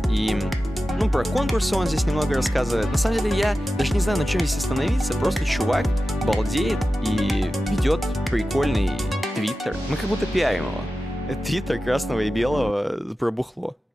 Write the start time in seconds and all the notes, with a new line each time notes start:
0.04 F#3 A3 C#4 F#4, kick, closed hi-hat
0.16 F#1, closed hi-hat
0.28 F#1 F#4, open hi-hat, low woodblock
0.40 F#1 F#3 A3 C#4, closed hi-hat
0.52 finger snap, kick, closed hi-hat
0.65 F#1 E4, closed hi-hat
0.77 F#1 F#4, open hi-hat
0.89 F#1 F#3 A3 C#4, closed hi-hat, low woodblock
1.01 C#5, kick, open hi-hat
1.13 F#1 F#5, closed hi-hat
1.25 F#1 A4, open hi-hat
1.37 G1 A5, closed hi-hat
1.49 F#4, finger snap, kick, closed hi-hat, low woodblock
1.62 F#1 F#4, closed hi-hat
1.73 F#1 C#5, open hi-hat
1.86 F#1 C#5, closed hi-hat
1.97 G3 B3 D4 F#4 G4 D5, kick, closed hi-hat, low woodblock
2.10 G1, closed hi-hat
2.22 G1 A4, open hi-hat
2.34 G1 G3 B3 D4, closed hi-hat
2.46 finger snap, kick, closed hi-hat
2.58 G1 E4, closed hi-hat, low woodblock
2.70 G1 F#4, open hi-hat
2.82 G1 G3 B3 C#4 D4, closed hi-hat
2.94 D5, kick, closed hi-hat
3.07 G1 F#5, closed hi-hat
3.18 G1 F#4, open hi-hat, low woodblock
3.31 G1 C#5, closed hi-hat
3.43 G4, finger snap, kick, closed hi-hat
3.55 G1 E4, closed hi-hat
3.67 G2 C#5, open hi-hat
3.79 G1 F#5, open hi-hat, low woodblock
3.91 G3 B3 D4 F#4, kick, closed hi-hat
4.04 G1, closed hi-hat
4.15 G1 A4, open hi-hat
4.28 G1 G3 B3 D4, closed hi-hat
4.40 finger snap, kick, closed hi-hat, low woodblock
4.52 G1 E4, closed hi-hat
4.64 G1 F#4, open hi-hat
4.76 G1 G3 B3 C#4 D4, closed hi-hat
4.88 D5, kick, open hi-hat
5.00 G1 F#5, closed hi-hat, low woodblock
5.12 G1 F#4, open hi-hat
5.25 G1 C#5, closed hi-hat
5.36 G4, finger snap, kick, closed hi-hat
5.49 G1 E4, closed hi-hat
5.60 G2 C#5, open hi-hat, low woodblock
5.73 G1 F#5, closed hi-hat
5.85 G3 B3 D4 F#4, kick, closed hi-hat
5.97 G1, closed hi-hat
6.09 G1 A4, open hi-hat
6.21 G1 G3 B3 D4, closed hi-hat, low woodblock
6.33 finger snap, kick, closed hi-hat
6.45 G1 E4, closed hi-hat
6.57 G1 F#4, open hi-hat
6.70 G1 G3 B3 C#4 D4, closed hi-hat
6.81 D5, kick, closed hi-hat, low woodblock
6.94 G1 F#5, closed hi-hat
7.06 G1 F#4, open hi-hat
7.18 G1 C#5, closed hi-hat
7.30 G4, finger snap, kick, closed hi-hat
7.42 G1 E4, closed hi-hat, low woodblock
7.54 G2 C#5, open hi-hat
7.66 G1 F#5, open hi-hat
7.78 G3 B3 D4 F#4, kick, closed hi-hat
7.90 G1, closed hi-hat
8.02 G1 A4, open hi-hat, low woodblock
8.15 G1 G3 B3 D4, closed hi-hat
8.27 finger snap, kick, closed hi-hat
8.39 G1 E4, closed hi-hat
8.51 G1 F#4, open hi-hat
8.63 G1 G3 B3 C#4 D4, closed hi-hat, low woodblock
8.75 D5, kick, open hi-hat
8.87 G1 F#5, closed hi-hat
8.99 G1 F#4, open hi-hat
9.11 G2 C#5, closed hi-hat
9.23 G3 B3 D4 G4, finger snap, closed hi-hat, low woodblock
9.36 E4, closed hi-hat
9.47 C#5, open hi-hat
9.60 F#5, closed hi-hat
9.72 F#1 F#3 A3 C#4 F#4 A4 F#5, downlifter
10.08 F#3 A3 C#4
10.57 F#3 A3 C#4
11.65 F#3 A3 C#4
12.02 F#3 A3 C#4
12.50 F#3 A3 C#4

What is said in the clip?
И ну, про конкурсы он здесь немного рассказывает. На самом деле, я даже не знаю, на чем здесь остановиться. Просто чувак балдеет и ведет прикольный твиттер. Мы как будто пиарим его. Твиттер красного и белого про бухло.